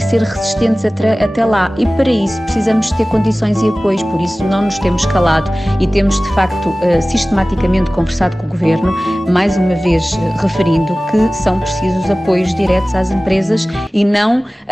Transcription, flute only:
0.00 0.32 E5 loud
0.35 0.75 D5 medium
1.85 2.22 E5 medium
2.20 2.29 A5 medium
2.27 2.90 G5 medium
2.90 3.30 A5 loud
3.55 3.77 C#6 medium
3.76 3.99 B5 medium
3.97 4.38 A5 medium
4.39 4.82 G5 medium
4.81 5.04 B5 medium
5.02 5.45 D6 medium
6.08 6.31 C#6 medium
6.29 6.49 B5 loud
6.50 6.94 A5 loud
6.93 7.37 G5 medium
7.35 7.56 B5 medium
7.56 7.96 B5 medium
8.62 8.85 A5 medium
8.84 9.25 C#6 loud
9.26 9.32 E5 medium
9.48 9.87 F#5 medium
9.86 9.93 B5 medium
9.91 10.11 A5 medium
10.12 10.55 A5 medium
10.54 10.77 B5 medium
10.75 11.17 A5 medium
11.18 12.06 A5 medium
12.04 12.27 G5 medium
12.25 12.47 E5 medium
12.46 12.68 G5 medium
12.67 12.90 B5 medium
12.89 13.11 A5 medium
13.10 13.33 G5 medium
13.31 13.87 E5 medium

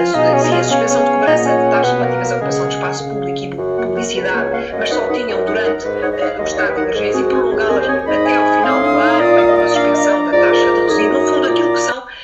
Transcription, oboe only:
0.00 0.16 F5 medium
0.14 0.34 D#5 medium
0.33 0.41 C#5 medium
0.42 0.51 D#5 medium
0.52 0.61 F5 medium
0.72 0.89 C#5 medium
0.91 1.29 C#5 medium
1.27 1.46 D#5 medium
1.47 1.86 C#5 medium
1.84 2.02 B4 medium
2.03 2.41 A#4 medium
2.41 2.99 G#4 medium
3.78 3.84 F#5 soft
3.97 4.03 F#5 soft
4.35 4.42 F#5 soft
4.54 4.60 F#5 soft
4.91 4.98 F#5 soft
5.10 5.17 F#5 soft
5.47 5.54 F#5 soft
5.65 5.72 F#5 soft
6.03 6.09 F#5 soft
6.21 6.28 F#5 soft
6.58 6.65 F#5 soft
6.77 6.83 F#5 soft
7.14 7.21 G#5 medium
7.33 7.39 G#5 medium
7.69 7.76 G#5 medium
7.89 7.95 G#5 medium
8.07 8.64 B5 medium
8.63 9.21 C6 medium
9.20 9.76 A#5 medium
9.77 10.32 A#5 medium
10.32 10.86 A#5 medium
10.91 11.48 A#5 medium
11.48 11.92 A#5 medium

